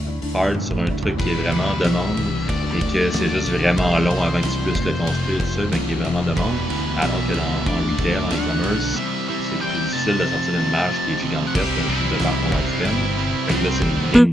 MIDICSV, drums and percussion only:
0, 0, Header, 1, 2, 480
1, 0, Start_track
1, 0, Tempo, 647948
1, 882, Time_signature, 4, 2, 24, 8
1, 10519, End_track
2, 0, Start_track
2, 0, Title_t, "Drums"
2, 163, Note_on_c, 9, 46, 59
2, 237, Note_off_c, 9, 46, 0
2, 404, Note_on_c, 9, 48, 58
2, 478, Note_off_c, 9, 48, 0
2, 525, Note_on_c, 9, 36, 46
2, 599, Note_off_c, 9, 36, 0
2, 645, Note_on_c, 9, 36, 77
2, 719, Note_off_c, 9, 36, 0
2, 761, Note_on_c, 9, 43, 82
2, 835, Note_off_c, 9, 43, 0
2, 886, Note_on_c, 9, 36, 99
2, 886, Note_on_c, 9, 49, 97
2, 960, Note_off_c, 9, 36, 0
2, 960, Note_off_c, 9, 49, 0
2, 1126, Note_on_c, 9, 51, 61
2, 1200, Note_off_c, 9, 51, 0
2, 1366, Note_on_c, 9, 51, 78
2, 1372, Note_on_c, 9, 38, 98
2, 1440, Note_off_c, 9, 51, 0
2, 1446, Note_off_c, 9, 38, 0
2, 1609, Note_on_c, 9, 51, 64
2, 1683, Note_off_c, 9, 51, 0
2, 1845, Note_on_c, 9, 36, 114
2, 1847, Note_on_c, 9, 51, 87
2, 1919, Note_off_c, 9, 36, 0
2, 1921, Note_off_c, 9, 51, 0
2, 2084, Note_on_c, 9, 36, 84
2, 2084, Note_on_c, 9, 51, 72
2, 2158, Note_off_c, 9, 36, 0
2, 2158, Note_off_c, 9, 51, 0
2, 2324, Note_on_c, 9, 51, 84
2, 2330, Note_on_c, 9, 38, 105
2, 2398, Note_off_c, 9, 51, 0
2, 2404, Note_off_c, 9, 38, 0
2, 2564, Note_on_c, 9, 51, 65
2, 2638, Note_off_c, 9, 51, 0
2, 2798, Note_on_c, 9, 51, 81
2, 2801, Note_on_c, 9, 36, 99
2, 2872, Note_off_c, 9, 51, 0
2, 2875, Note_off_c, 9, 36, 0
2, 3041, Note_on_c, 9, 51, 72
2, 3115, Note_off_c, 9, 51, 0
2, 3281, Note_on_c, 9, 51, 90
2, 3287, Note_on_c, 9, 38, 104
2, 3355, Note_off_c, 9, 51, 0
2, 3361, Note_off_c, 9, 38, 0
2, 3520, Note_on_c, 9, 36, 101
2, 3522, Note_on_c, 9, 51, 68
2, 3594, Note_off_c, 9, 36, 0
2, 3596, Note_off_c, 9, 51, 0
2, 3757, Note_on_c, 9, 51, 91
2, 3831, Note_off_c, 9, 51, 0
2, 3999, Note_on_c, 9, 36, 86
2, 4005, Note_on_c, 9, 51, 75
2, 4073, Note_off_c, 9, 36, 0
2, 4079, Note_off_c, 9, 51, 0
2, 4240, Note_on_c, 9, 51, 94
2, 4246, Note_on_c, 9, 38, 110
2, 4314, Note_off_c, 9, 51, 0
2, 4320, Note_off_c, 9, 38, 0
2, 4479, Note_on_c, 9, 51, 60
2, 4553, Note_off_c, 9, 51, 0
2, 4718, Note_on_c, 9, 36, 98
2, 4720, Note_on_c, 9, 51, 85
2, 4792, Note_off_c, 9, 36, 0
2, 4794, Note_off_c, 9, 51, 0
2, 4964, Note_on_c, 9, 51, 63
2, 5038, Note_off_c, 9, 51, 0
2, 5199, Note_on_c, 9, 51, 83
2, 5205, Note_on_c, 9, 38, 105
2, 5273, Note_off_c, 9, 51, 0
2, 5279, Note_off_c, 9, 38, 0
2, 5437, Note_on_c, 9, 51, 64
2, 5512, Note_off_c, 9, 51, 0
2, 5678, Note_on_c, 9, 36, 103
2, 5678, Note_on_c, 9, 51, 75
2, 5752, Note_off_c, 9, 36, 0
2, 5752, Note_off_c, 9, 51, 0
2, 5915, Note_on_c, 9, 51, 67
2, 5916, Note_on_c, 9, 36, 89
2, 5989, Note_off_c, 9, 51, 0
2, 5990, Note_off_c, 9, 36, 0
2, 6153, Note_on_c, 9, 51, 87
2, 6159, Note_on_c, 9, 38, 110
2, 6227, Note_off_c, 9, 51, 0
2, 6233, Note_off_c, 9, 38, 0
2, 6397, Note_on_c, 9, 51, 68
2, 6471, Note_off_c, 9, 51, 0
2, 8558, Note_on_c, 9, 36, 98
2, 8559, Note_on_c, 9, 49, 116
2, 8559, Note_on_c, 9, 57, 56
2, 8632, Note_off_c, 9, 36, 0
2, 8633, Note_off_c, 9, 49, 0
2, 8633, Note_off_c, 9, 57, 0
2, 9034, Note_on_c, 9, 57, 63
2, 9040, Note_on_c, 9, 38, 107
2, 9108, Note_off_c, 9, 57, 0
2, 9114, Note_off_c, 9, 38, 0
2, 9276, Note_on_c, 9, 36, 88
2, 9350, Note_off_c, 9, 36, 0
2, 9520, Note_on_c, 9, 57, 56
2, 9594, Note_off_c, 9, 57, 0
2, 9994, Note_on_c, 9, 57, 57
2, 10000, Note_on_c, 9, 38, 105
2, 10069, Note_off_c, 9, 57, 0
2, 10074, Note_off_c, 9, 38, 0
2, 10237, Note_on_c, 9, 36, 82
2, 10311, Note_off_c, 9, 36, 0
2, 10474, Note_on_c, 9, 57, 53
2, 10477, Note_on_c, 9, 36, 95
2, 10519, Note_off_c, 9, 36, 0
2, 10519, Note_off_c, 9, 57, 0
2, 10519, End_track
0, 0, End_of_file